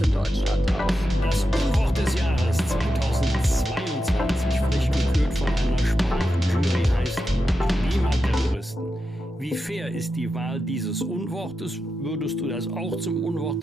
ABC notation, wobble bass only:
X:1
M:4/4
L:1/8
Q:"Swing 16ths" 1/4=141
K:Am
V:1 name="Wobble bass" clef=bass
G,, G,,,2 G,,,2 G,,,3 | C,,3 E,,2 C,,3- | C,, z3 C,,4 | F,,,3 A,,,2 F,,3- |
F,, z F,,,3 C,,3 | z8 | z8 | z8 |]